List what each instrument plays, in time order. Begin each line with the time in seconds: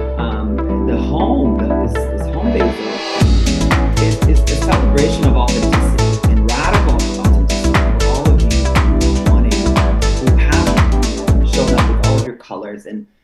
Already playing: analog synth bass C2, ambient pad E4 G4 B4 D5
0.19 synth arpeggio sound E3
0.58 synth arpeggio sound E4
0.69 tine electric piano G3 B3 D4 E4
1.19 tine electric piano G3 B3 D4 E4, synth arpeggio sound A3
1.45 tine electric piano G3 B3 D4 E4
1.59 synth arpeggio sound E4
1.70 tine electric piano G3 B3 D4 E4
1.84 synth arpeggio sound A2
1.95 synth arpeggio sound A4
2.20 synth arpeggio sound E3, reverse cymbal
2.46 tine electric piano G3 B3 D4 E4
2.60 tine electric piano G3 B3 D4 E4, synth arpeggio sound A4
3.21 analog synth bass A1, tine electric piano E3 G#3 B3 C#4, synth arpeggio sound A3, ambient pad E4 G#4 B4 C#5, kick, crash, sub drop, cabasa, shaker
3.46 tine electric piano E3 G#3 B3 C#4, open hi-hat, cabasa, shaker
3.61 analog synth bass A1, synth arpeggio sound E4, closed hi-hat, cabasa
3.71 tine electric piano E3 G#3 B3 C#4, kick, snare, clap, cabasa, shaker
3.86 synth arpeggio sound A2
3.97 analog synth bass A2, synth arpeggio sound A4, open hi-hat, cabasa, shaker
4.11 closed hi-hat, cabasa
4.22 analog synth bass A1, synth arpeggio sound E3, kick, cabasa, shaker
4.36 closed hi-hat
4.47 analog synth bass A1, open hi-hat, cabasa, shaker
4.62 synth arpeggio sound E4, cabasa
4.72 tine electric piano E3 G#3 B3 C#4, kick, snare, clap, cabasa, shaker
4.98 analog synth bass A1, open hi-hat, cabasa, shaker
5.12 snare, cabasa
5.23 analog synth bass A1, tine electric piano E3 G#3 B3 C#4, synth arpeggio sound A3, kick, cabasa, shaker
5.48 tine electric piano E3 G#3 B3 C#4, open hi-hat, cabasa, shaker
5.62 analog synth bass A1, synth arpeggio sound E4, cabasa
5.73 tine electric piano E3 G#3 B3 C#4, kick, snare, clap, cabasa, shaker
5.88 synth arpeggio sound A2
5.98 analog synth bass A2, synth arpeggio sound A4, open hi-hat, cabasa, shaker
6.13 cabasa
6.24 synth arpeggio sound E3, kick, cabasa, shaker
6.49 open hi-hat, cabasa, shaker
6.63 analog synth bass E1, synth arpeggio sound E4, cabasa
6.74 tine electric piano G3 B3 D4 E4, kick, snare, clap, cabasa, shaker
6.88 analog synth bass E1, closed hi-hat
6.99 ambient pad G4 D5, open hi-hat, cabasa, shaker
7.14 cabasa
7.25 analog synth bass C2, tine electric piano G3 B3 D4 E4, synth arpeggio sound A3, kick, cabasa, shaker
7.50 tine electric piano G3 B3 D4 E4, open hi-hat, cabasa, shaker
7.64 analog synth bass C2, synth arpeggio sound E4, closed hi-hat, cabasa
7.75 tine electric piano G3 B3 D4 E4, kick, snare, clap, cabasa, shaker
7.89 synth arpeggio sound A2
8.00 analog synth bass G1, synth arpeggio sound A4, open hi-hat, cabasa, shaker
8.15 closed hi-hat, cabasa
8.25 analog synth bass C2, synth arpeggio sound E3, kick, cabasa, shaker
8.40 closed hi-hat
8.51 analog synth bass C2, open hi-hat, cabasa, shaker
8.65 synth arpeggio sound E4, cabasa
8.76 tine electric piano G3 B3 D4 E4, kick, snare, clap, cabasa, shaker
9.01 analog synth bass C2, open hi-hat, cabasa, shaker
9.15 snare, cabasa
9.26 analog synth bass C2, tine electric piano G3 B3 D4 E4, synth arpeggio sound A3, kick, cabasa, shaker
9.51 tine electric piano G3 B3 D4 E4, open hi-hat, cabasa, shaker
9.66 analog synth bass C2, synth arpeggio sound E4, cabasa
9.77 tine electric piano G3 B3 D4 E4, kick, snare, clap, cabasa, shaker
9.91 synth arpeggio sound A2
10.02 analog synth bass G1, synth arpeggio sound A4, open hi-hat, cabasa, shaker
10.16 cabasa
10.27 synth arpeggio sound E3, kick, cabasa, shaker
10.52 analog synth bass E2, tine electric piano G3 B3 D4 E4, snare, open hi-hat, cabasa, shaker
10.67 analog synth bass G1, tine electric piano G3 B3 D4 E4, synth arpeggio sound A3, snare, cabasa, shaker
10.77 analog synth bass E2, synth arpeggio sound A3, kick, snare, clap, cabasa, shaker
10.92 tine electric piano G3 B3 D4 G4, closed hi-hat
11.03 synth arpeggio sound A3, open hi-hat, cabasa, shaker
11.17 cabasa
11.28 analog synth bass A1, tine electric piano E3 G#3 B3 C#4, synth arpeggio sound A3, ambient pad G#4 B4 C#5, kick, cabasa, shaker
11.53 tine electric piano E3 G#3 B3 C#4, soft synth lead B4, open hi-hat, cabasa, shaker
11.67 analog synth bass A1, synth arpeggio sound E4, soft synth lead B4, closed hi-hat, cabasa
11.78 tine electric piano E3 G#3 B3 C#4, kick, snare, clap, cabasa, shaker
11.93 synth arpeggio sound A2
12.04 analog synth bass A2, synth arpeggio sound A4, open hi-hat, cabasa, shaker
12.18 closed hi-hat, cabasa